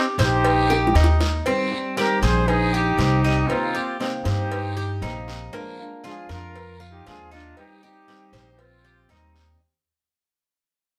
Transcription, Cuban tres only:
0.00 0.17 G4 medium
0.19 0.68 C5 medium
0.70 0.95 G4 medium
0.96 1.45 D#4 medium
1.46 1.96 C4 medium
1.98 2.22 G4 medium
2.23 2.72 C5 medium
2.74 3.23 G4 medium
3.24 3.74 D#4 medium
3.75 4.24 G4 medium
4.25 4.75 C5 medium
4.77 5.02 G4 medium
5.02 5.52 D#4 medium
5.53 6.02 A#3 medium
6.04 6.29 F4 medium
6.29 6.79 A#4 medium
6.80 7.30 F4 medium
7.31 7.81 D#4 medium
7.83 8.32 G4 medium
8.33 8.82 C5 medium
8.85 9.09 G4 medium
9.10 9.59 D#4 medium

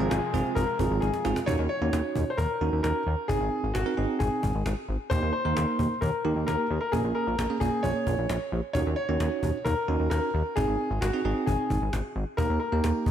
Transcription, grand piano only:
0.00 0.12 A#4 loud
0.10 0.57 G#4 medium
0.55 1.03 A#4 medium
1.01 1.33 G#4 medium
1.46 1.52 C#5 loud
1.69 2.33 C#5 loud
2.30 2.38 C5 medium
2.37 2.81 A#4 loud
2.83 3.26 A#4 medium
3.28 3.71 G#4 medium
3.74 4.21 F#4 medium
4.19 4.84 G#4 medium
5.10 5.31 C5 medium
5.33 5.98 C5 medium
6.01 6.45 A#4 medium
6.47 6.79 A#4 medium
6.81 6.93 A#4 medium
6.92 6.97 G#4 medium
7.15 7.62 A#4 medium
7.60 7.84 G#4 medium
7.83 8.48 C#5 loud
8.73 8.79 C#5 loud
8.96 9.67 C#5 loud
9.65 10.07 A#4 medium
10.10 10.57 A#4 medium
10.56 10.98 G#4 medium
11.01 11.48 F#4 medium
11.46 12.11 G#4 medium
12.37 12.58 A#4 medium
12.60 13.11 A#4 medium

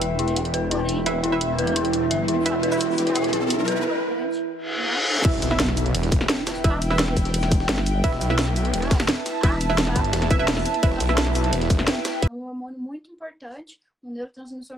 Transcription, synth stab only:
1.06 1.14 E4 medium
1.06 1.14 B4 medium
1.06 1.14 E5 loud
1.32 1.44 E4 medium
1.32 1.44 B4 medium
1.32 1.44 E5 loud
2.46 2.53 E4 medium
2.46 2.53 B4 medium
2.46 2.53 E5 loud
2.72 2.84 E4 medium
2.72 2.84 B4 medium
2.72 2.84 E5 loud
5.25 5.32 E4 loud
5.25 5.32 B4 medium
5.25 5.32 E5 loud
5.51 5.63 E4 medium
5.51 5.63 B4 medium
5.51 5.63 E5 loud
6.64 6.72 E4 medium
6.64 6.72 B4 medium
6.64 6.72 E5 loud
6.90 7.02 E4 medium
6.90 7.02 B4 medium
6.90 7.02 E5 loud
8.04 8.11 E4 loud
8.04 8.11 B4 medium
8.04 8.11 E5 loud
8.30 8.42 E4 loud
8.30 8.42 B4 medium
8.30 8.42 E5 loud
9.43 9.51 E4 loud
9.43 9.51 B4 medium
9.43 9.51 E5 loud
9.70 9.82 E4 medium
9.70 9.82 B4 medium
9.70 9.82 E5 loud
10.31 10.37 E4 medium
10.31 10.37 B4 medium
10.31 10.37 E5 loud
10.39 10.81 E4 loud
10.39 10.81 B4 medium
10.39 10.81 E5 loud
10.83 10.90 E4 medium
10.83 10.90 B4 medium
10.83 10.90 E5 loud
11.09 11.21 E4 medium
11.09 11.21 B4 medium
11.09 11.21 E5 loud
12.22 12.28 E4 medium
12.22 12.28 B4 medium
12.22 12.28 E5 loud

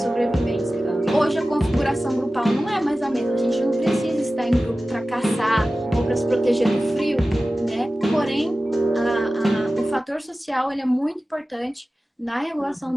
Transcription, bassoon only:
0.00 0.21 C#2 medium
0.22 0.34 D2 medium
0.35 1.00 D#2 loud
1.74 2.06 A#2 medium
3.14 3.79 A#2 loud
4.53 4.86 F2 medium
5.58 5.78 G#2 loud
5.93 6.58 D#2 loud
7.32 7.65 A#2 medium
8.72 9.37 D#2 loud

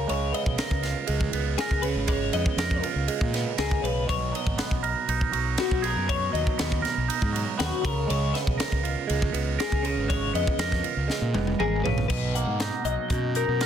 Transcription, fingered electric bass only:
0.10 0.32 C#2 medium
0.46 0.58 B1 medium
0.71 0.93 C#2 loud
1.09 1.31 C#2 loud
1.33 1.56 C#2 medium
1.71 1.93 C#2 loud
1.95 2.29 G#1 medium
2.33 2.45 F2 medium
2.57 2.80 F2 medium
2.96 3.07 C#2 medium
3.21 3.44 A#2 medium
3.58 3.81 C#2 medium
3.83 4.06 B1 medium
4.10 4.32 B1 medium
4.46 4.58 G#1 medium
4.71 4.94 B1 loud
5.08 5.31 B1 medium
5.34 5.56 B1 medium
5.71 5.94 B1 medium
5.96 6.30 F#2 medium
6.34 6.45 D#2 medium
6.60 6.82 D#2 medium
6.97 7.08 B1 medium
7.22 7.44 G#2 loud
7.60 7.71 D#2 medium
7.85 8.07 C#2 medium
8.10 8.32 C#2 medium
8.47 8.58 B1 medium
8.72 8.94 C#2 medium
9.10 9.32 C#2 loud
9.34 9.57 C#2 medium
9.72 9.94 C#2 medium
9.97 10.30 G#1 medium
10.34 10.45 F2 medium
10.58 10.81 F2 medium
10.97 11.08 C#2 medium
11.22 11.33 A#2 medium
11.34 11.57 F1 medium
11.60 11.82 G#1 medium
11.84 12.07 A#1 medium
12.10 12.43 B1 medium
12.46 12.69 G#2 medium
12.84 12.96 B1 medium
13.10 13.43 B2 medium
13.48 13.66 B2 medium

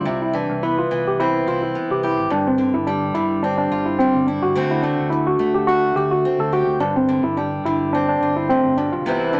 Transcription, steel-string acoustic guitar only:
0.00 0.63 G3 medium
0.00 0.66 C4 medium
0.00 1.46 E4 medium
0.05 0.34 C3 medium
0.33 0.90 E3 medium
0.63 1.74 B3 medium
0.91 2.28 E3 medium
1.20 2.61 C4 medium
1.48 2.03 E4 medium
1.75 2.28 B3 medium
2.03 2.28 G4 medium
2.30 4.52 G2 medium
2.58 3.14 D3 medium
2.87 3.99 G3 medium
3.15 4.54 D3 medium
3.44 4.56 C4 medium
3.72 4.28 F4 medium
4.00 4.56 G3 medium
4.28 4.56 E4 medium
4.55 7.07 D3 medium
4.55 4.82 A3 medium
4.55 5.12 C4 medium
4.55 5.67 F#4 medium
4.83 5.38 A3 medium
5.12 muted steel-string acoustic guitar stroke medium
5.39 6.77 A3 medium
5.68 5.96 F#4 medium
5.97 6.52 F#4 medium
6.25 7.12 C4 medium
6.53 6.78 G4 medium
6.80 9.02 G2 medium
7.09 7.65 D3 medium
7.37 9.07 G3 medium
7.66 9.06 D3 medium
7.95 9.08 C4 medium
8.22 9.03 F4 medium
8.50 8.77 A2 medium
8.78 9.05 B2 medium
9.06 9.34 C3 medium
9.06 9.32 E3 medium
9.06 9.39 B3 medium
9.06 9.39 C4 medium
9.06 9.39 E4 medium
9.33 9.39 E3 medium

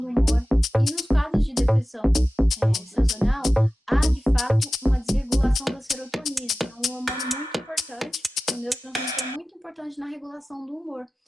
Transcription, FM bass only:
0.17 0.25 A1 medium
0.28 0.37 B1 medium
0.51 0.61 A1 medium
0.75 0.84 A2 medium
1.10 1.19 A1 medium
1.34 1.42 E1 medium
1.57 1.66 A1 medium
1.68 1.78 A2 medium
2.04 2.13 A1 medium
2.15 2.25 B1 medium
2.39 2.48 A1 medium
2.62 2.72 A2 medium
2.98 3.06 A1 medium
3.21 3.30 E1 medium
3.45 3.53 A1 medium
3.56 3.65 A2 medium
3.92 4.00 A1 medium
4.03 4.12 B1 medium
4.26 4.36 A1 medium
4.50 4.59 A2 medium
4.86 4.94 A1 medium
5.09 5.17 E1 medium
5.32 5.41 A1 medium
5.44 5.53 G1 medium

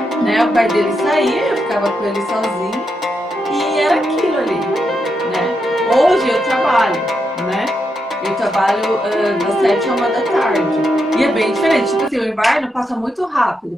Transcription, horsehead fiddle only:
0.00 0.12 C4 medium
0.13 0.56 D#4 medium
0.55 0.98 F4 loud
0.99 1.31 G4 medium
1.29 1.87 A#4 medium
3.33 3.92 G4 medium
3.91 4.20 D#4 medium
4.18 4.48 F4 medium
4.46 4.77 G4 medium
4.75 4.90 A#4 medium
4.88 5.05 C5 medium
5.04 5.33 A#4 medium
5.33 5.61 A#4 medium
5.61 5.91 A#4 loud
5.90 7.65 C5 medium
9.13 9.44 F4 medium
9.42 9.73 G4 loud
9.72 9.88 A#4 medium
9.87 10.00 C5 medium
10.02 10.30 A#4 medium
10.29 10.58 G4 medium
10.56 11.17 D#4 medium
11.15 11.44 F4 medium
11.43 12.08 G4 medium

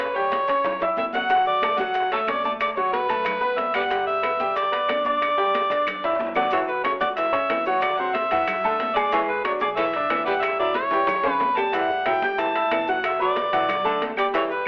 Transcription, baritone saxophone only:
6.52 6.69 E3 loud
6.84 7.02 F#3 medium
7.18 7.35 E3 medium
7.50 7.76 E3 medium
7.99 8.16 F#3 medium
8.32 8.49 E3 medium
8.65 8.91 D3 medium
9.13 9.30 E3 medium
9.44 9.61 F#3 medium
9.77 9.95 E3 medium
10.10 10.36 E3 medium
10.59 10.76 F#3 medium
10.91 11.08 E3 medium
11.23 11.50 C#3 medium
11.74 11.91 E3 medium
12.07 12.24 F#3 medium
12.38 12.55 E3 medium
12.71 12.98 E3 medium
13.21 13.38 F#3 medium
13.52 13.70 E3 medium
13.85 14.11 D3 medium
14.34 14.51 E3 medium

